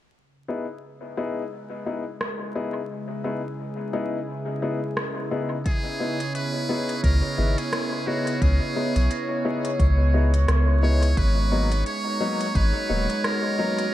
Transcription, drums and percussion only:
2.21 cross-stick medium
4.97 cross-stick medium
5.66 kick loud
5.66 closed hi-hat soft
6.20 closed hi-hat soft
6.35 closed hi-hat soft
6.89 closed hi-hat soft
7.04 kick loud
7.04 closed hi-hat soft
7.58 closed hi-hat soft
7.73 cross-stick medium
7.73 closed hi-hat soft
8.27 closed hi-hat medium
8.42 kick loud
8.42 closed hi-hat soft
8.96 closed hi-hat medium
9.11 closed hi-hat soft
9.65 closed hi-hat medium
9.79 kick loud
9.79 closed hi-hat soft
10.34 closed hi-hat medium
10.48 cross-stick medium
10.48 closed hi-hat soft
11.03 closed hi-hat medium
11.17 kick loud
11.17 closed hi-hat soft
11.72 closed hi-hat soft
11.86 closed hi-hat soft
12.41 closed hi-hat medium
12.55 kick loud
12.55 closed hi-hat soft
13.10 closed hi-hat medium
13.24 cross-stick medium
13.24 closed hi-hat soft
13.78 closed hi-hat medium

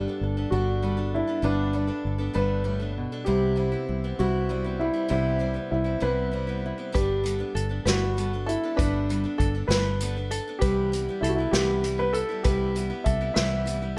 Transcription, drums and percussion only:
6.95 kick loud
6.95 closed hi-hat medium
7.26 closed hi-hat medium
7.56 closed hi-hat soft
7.87 snare medium
7.87 closed hi-hat medium
8.18 closed hi-hat soft
8.49 closed hi-hat medium
8.79 kick loud
8.79 closed hi-hat medium
9.10 closed hi-hat medium
9.40 kick medium
9.40 closed hi-hat medium
9.71 snare medium
9.71 closed hi-hat medium
10.00 closed hi-hat medium
10.31 closed hi-hat medium
10.62 kick medium
10.62 closed hi-hat medium
10.93 closed hi-hat medium
11.24 closed hi-hat medium
11.53 snare medium
11.53 closed hi-hat medium
11.84 closed hi-hat medium
12.14 closed hi-hat medium
12.44 kick loud
12.44 closed hi-hat medium
12.76 closed hi-hat medium
13.06 kick medium
13.06 closed hi-hat medium
13.36 snare medium
13.36 closed hi-hat medium
13.67 closed hi-hat medium

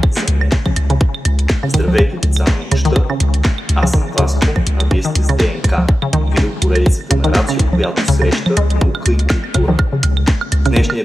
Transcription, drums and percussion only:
0.03 kick loud
0.03 claves medium
0.17 snare medium
0.28 closed hi-hat medium
0.41 claves soft
0.52 kick loud
0.52 snare medium
0.66 kick medium
0.66 low conga medium
0.66 claves medium
0.76 closed hi-hat medium
0.76 claves soft
0.90 closed hi-hat soft
1.01 kick loud
1.14 claves medium
1.25 closed hi-hat medium
1.25 claves soft
1.39 closed hi-hat soft
1.50 kick loud
1.50 snare medium
1.63 claves soft
1.74 kick medium
1.74 closed hi-hat medium
1.74 claves medium
1.88 low conga medium
1.98 kick loud
1.98 claves soft
2.23 closed hi-hat medium
2.37 claves medium
2.47 kick loud
2.47 snare medium
2.71 closed hi-hat medium
2.71 claves soft
2.85 closed hi-hat soft
2.96 kick loud
2.96 claves medium
3.10 claves soft
3.20 closed hi-hat medium
3.34 closed hi-hat soft
3.45 kick loud
3.45 snare medium
3.45 claves soft
3.58 claves medium
3.69 closed hi-hat medium
3.83 low conga medium
3.83 claves soft
3.93 kick loud
4.18 closed hi-hat medium
4.18 claves medium
4.42 kick loud
4.42 snare medium
4.56 kick medium
4.56 low conga medium
4.56 claves soft
4.67 closed hi-hat medium
4.80 closed hi-hat soft
4.80 claves medium
4.91 kick loud
4.91 claves soft
5.15 closed hi-hat medium
5.29 closed hi-hat soft
5.29 claves soft
5.40 kick loud
5.40 snare medium
5.40 claves medium
5.64 kick medium
5.64 closed hi-hat medium
5.64 claves soft
5.78 low conga medium
5.89 kick loud
6.02 claves medium
6.13 closed hi-hat medium
6.37 kick loud
6.37 snare medium
6.37 claves soft
6.62 closed hi-hat medium
6.62 claves medium
6.75 closed hi-hat soft
6.75 claves soft
6.86 kick loud
7.11 closed hi-hat medium
7.11 claves soft
7.24 closed hi-hat soft
7.24 claves medium
7.35 kick loud
7.35 snare medium
7.48 claves soft
7.59 kick medium
7.59 closed hi-hat medium
7.73 low conga medium
7.84 claves medium
7.97 snare medium
8.08 closed hi-hat medium
8.22 claves soft
8.32 snare medium
8.46 low conga medium
8.46 claves medium
8.57 closed hi-hat medium
8.57 claves soft
8.70 closed hi-hat soft
8.81 kick loud
8.95 claves medium
8.95 high woodblock soft
9.06 closed hi-hat medium
9.06 claves soft
9.19 closed hi-hat soft
9.30 kick loud
9.30 snare loud
9.30 high woodblock medium
9.44 claves soft
9.54 kick medium
9.54 closed hi-hat medium
9.54 claves medium
9.54 high woodblock soft
9.68 low conga loud
9.79 kick loud
9.79 claves soft
9.79 high woodblock medium
10.03 closed hi-hat loud
10.03 high woodblock soft
10.17 claves medium
10.27 kick loud
10.27 snare medium
10.41 high woodblock medium
10.52 closed hi-hat medium
10.52 claves soft
10.65 closed hi-hat soft
10.65 high woodblock soft
10.76 kick loud
10.76 claves medium
10.90 claves soft
10.90 high woodblock medium

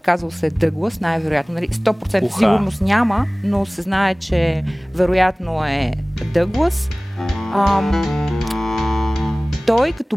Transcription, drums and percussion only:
6.17 kick soft
6.17 ride soft
6.54 kick soft
6.54 hi-hat pedal soft
6.54 ride soft
6.91 kick soft
6.91 ride soft
7.28 kick soft
7.28 hi-hat pedal soft
7.28 ride medium
7.66 kick soft
7.66 snare soft
7.66 ride medium
7.90 kick soft
8.03 kick soft
8.03 hi-hat pedal soft
8.03 ride medium
8.28 ride soft
8.40 kick soft
8.40 ride medium
8.78 kick soft
8.78 hi-hat pedal medium
8.78 ride medium
9.15 kick soft
9.15 ride medium
9.53 kick soft
9.53 hi-hat pedal soft
9.53 ride medium
9.78 ride medium
9.90 kick soft

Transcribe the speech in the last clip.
казвал се Дъглас, най-вероятно. Нали, 100% Уха. сигурност няма, но се знае, че вероятно е Дъглас. Ам, той като